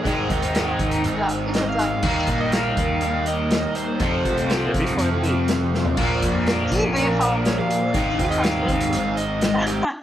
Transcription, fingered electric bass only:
0.06 G#1
0.30 D#2
0.79 D#2
1.04 G#1
2.03 D#2
2.28 A#1
2.77 D#2
4.00 F2
4.25 C2
4.74 C2
4.99 F2
5.98 A#1
6.23 F2
6.72 A#1
7.94 G#1
8.19 D#2
8.68 D#2
8.94 G#1

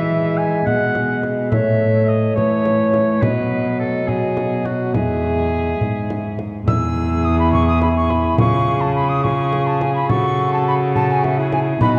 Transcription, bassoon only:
Already playing: G#3
1.52 A3
2.37 E3
3.23 F#3
4.94 G#3
6.67 E4
8.39 F4
9.24 F4
10.10 F#4
10.95 F#4
11.38 E4
11.81 D#4

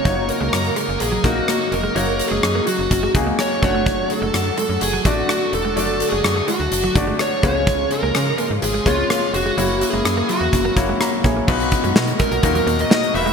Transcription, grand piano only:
Already playing: A#3 D#4 F#4 C#5
0.04 A#3 D#4 F#4 C#5
1.24 A#3 D#4 F#4 A#4
1.95 A#3 D#4 F#4 C#5
3.14 A#3 D#4 F#4 G#4
3.62 A3 D4 F#4 F#5
5.05 A3 D4 F#4 D5
5.76 A3 D4 F#4 D5
6.95 A3 D4 F#4 D5
7.43 C#3 G#3 C#4 F4 C#5
8.86 G#3 C#4 F4 C#5
9.57 A#3 E4 F#4 C#5
10.76 A#3 E4 F#4 C#5
11.00 E5 A#5
11.24 G#4 C#5
11.47 A#2 B2 D#4 F#4 B4
12.43 A#2 D#4 F#4 A#4
13.14 A#3 D#4 F#4 B4

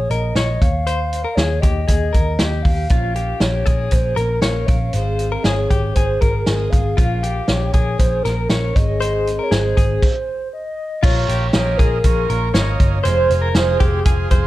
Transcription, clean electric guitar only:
0.11 A#4
0.36 C#5
0.87 C5
1.24 A#4
1.38 G#4
1.62 G4
1.88 G#4
2.13 A#4
2.39 G4
2.91 F4
3.16 G4
3.66 G#4
4.16 A#4
4.42 C#5
4.94 C5
5.32 A#4
5.46 G#4
5.70 G4
5.97 G#4
6.21 A#4
6.46 G#4
6.97 F4
7.23 G4
7.74 G#4
8.25 A#4
8.51 C#5
9.00 C5
9.39 A#4
9.51 G#4
9.77 G#4
11.03 F4
11.28 G4
11.79 G#4
12.30 A#4
12.54 C#5
13.04 C5
13.42 A#4
13.55 G#4
13.80 G4
14.06 G#4
14.31 C5

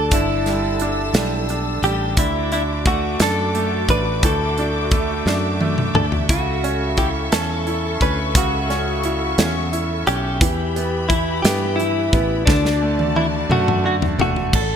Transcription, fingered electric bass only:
0.12 G1
1.13 B1
1.83 A1
2.17 D2
3.20 F#2
3.89 A1
4.23 D2
5.26 F#2
5.95 D2
6.29 C#2
7.33 E2
8.01 D2
8.35 C#2
9.38 E2
10.07 B1
10.41 E2
11.44 G2
12.13 A1
12.47 D2
13.50 F#2
14.18 E1
14.53 A1

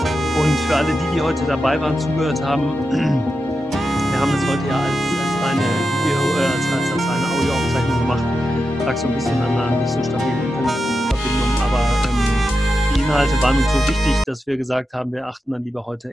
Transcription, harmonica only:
0.04 C4 D#4 G#4
3.73 G#4
4.32 G4
4.67 G#4
5.58 C5
6.98 A#4
10.67 D#4 A#4
11.13 G#4
11.59 G#4
12.18 G4
12.50 C5
12.97 C5
13.67 D#5

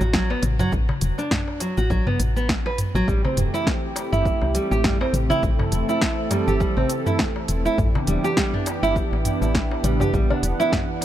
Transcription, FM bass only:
0.01 A1
0.43 A1
0.72 A1
1.02 E1
1.78 A1
1.90 A1
2.20 A1
2.95 A1
3.08 A1
3.37 E1
4.13 G1
4.42 C2
4.71 A1
5.13 A1
5.43 A1
5.72 E1
6.48 G1
6.77 A1
7.49 E1
7.78 A1
8.08 E1
8.83 G1
9.12 A1
9.42 A1
9.84 A1
10.14 A1
10.43 E1

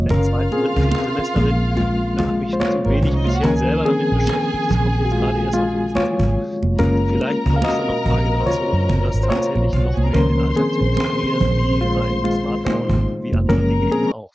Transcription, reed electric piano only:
Already playing: D#3 F3 G#3 A#3 F4 F#4 C#5 D#5
0.11 C#4 A#4
0.53 C4 G#4
1.35 F3 G#3 A#3
1.77 G#3 F4
2.19 G#3 F4
2.53 C5
2.60 F4 C#5
3.43 D#3 F3 A#3 C#4 A#4
3.86 C4 G#4
5.05 F#4
5.12 G#3 F4
5.54 G#3 F4
5.96 F4 C#5
6.79 G#3 A#3 C#4 F4 A#4
7.56 F5
7.64 F#4 D#5
8.40 C5
8.46 F4 C#5
9.23 C5
9.30 F4 C#5
10.13 D#3 F3 A#3 C#4 A#4
10.56 C4 G#4
11.81 G#3 F4
12.24 G#3 F4
12.65 D#4 C5
13.48 F3 G#3 A#3 C#4 A#4
13.92 C4 G#4

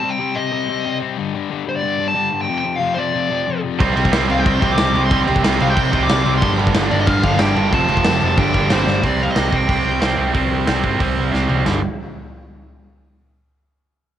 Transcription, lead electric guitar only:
Already playing: A5
0.10 G5
0.36 D#5
1.69 C5
1.76 D5
2.08 A5
2.41 G5
2.58 G5
2.76 F5
2.94 C5
3.00 D5
4.31 F5
4.39 G5
4.72 D6
5.06 C6
5.62 F5
5.70 G5
6.03 D6
6.38 C6
6.91 D5
7.00 D#5
7.07 F5
7.24 F5
7.40 G5
7.74 A5
8.39 G5
8.73 C5
9.06 D5
9.23 F5
9.32 D#5
9.56 G5

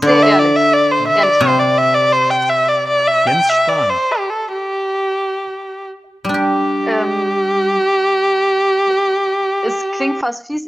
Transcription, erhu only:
0.06 D5
0.23 E5
0.39 D5
0.56 E5
0.73 D5
0.91 C5
1.08 E5
1.23 D5
1.42 C5
1.59 D5
1.78 E5
1.94 D5
2.13 C5
2.30 G5
2.49 E5
2.69 D5
2.88 D5
3.07 E5
3.27 G5
3.49 E5
3.69 D5
3.90 C5
4.12 G4
4.30 A4
4.52 G4
6.38 G4

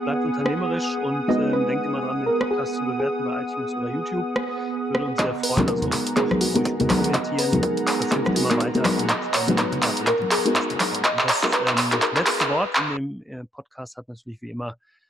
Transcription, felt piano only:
Already playing: G#3 B3 D#4 F#4 A#4
1.28 G#3 B3 D#4 F#4 B4
5.57 G#3 B3 D#4 F#4 A#4
6.16 G#3 B3 D#4 F#4 A#4
6.55 G#3 B3 D#4 F#4 A#4
6.79 G#3 B3 D#4 F#4 A#4
7.52 G#3 B3 D#4 F#4 A#4
8.11 G#3 B3 D#4 F#4 A#4
8.50 G#3 B3 D#4 F#4 A#4
8.75 G#3 B3 D#4 F#4 A#4
9.47 G#3 B3 D#4 F#4 B4
10.45 G#3 B3 D#4 F#4 A#4
11.42 G#3 B3 D#4 F#4 A#4
11.91 G#3 B3 D#4 F#4 A#4
12.01 G#3 B3 D#4 F#4 A#4
12.26 G#3 B3 D#4 F#4 A#4

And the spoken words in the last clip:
Bleibt unternehmerisch und ähm, denkt immer dran, den Podcast zu bewerten bei iTunes oder YouTube. Würde uns sehr freuen. Also auch ruhig kommentieren. Das hilft immer weiter und ähm, ja, bringt den Podcast nach vorne. Und das ähm, letzte Wort in dem äh, Podcast hat natürlich wie immer